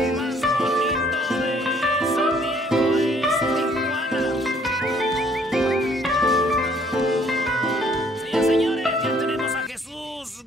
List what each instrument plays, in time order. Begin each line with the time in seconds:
Already playing: nylon-string guitar C4 F4 A4
0.43 clean electric guitar D5
0.59 nylon-string guitar C4 F4 A4
0.95 clean electric guitar C5
1.30 nylon-string guitar C4 F4 C5
1.66 clean electric guitar C5
1.83 clean electric guitar D5
2.00 nylon-string guitar C4 E4 G4
2.18 clean electric guitar E5
2.71 nylon-string guitar C4 E4 G4
3.23 clean electric guitar E5
3.41 nylon-string guitar C4 E4 G4
3.76 clean electric guitar C5
4.11 nylon-string guitar C4 E4 G4
4.46 clean electric guitar C5
4.65 clean electric guitar B4
4.81 nylon-string guitar C4 F4 A4
5.00 clean electric guitar A4
5.52 nylon-string guitar C4 F4 G4
6.05 clean electric guitar D5
6.22 nylon-string guitar C4 F4 A4
6.50 clean electric guitar D5
6.58 clean electric guitar C5
6.92 nylon-string guitar C4 F4 A4
7.29 clean electric guitar C5
7.46 clean electric guitar B4
7.62 nylon-string guitar C4 E4 G4
7.81 clean electric guitar A4
8.33 nylon-string guitar C4 E4 A4
8.85 clean electric guitar E5
9.03 nylon-string guitar C4 E4 G4
9.39 clean electric guitar C5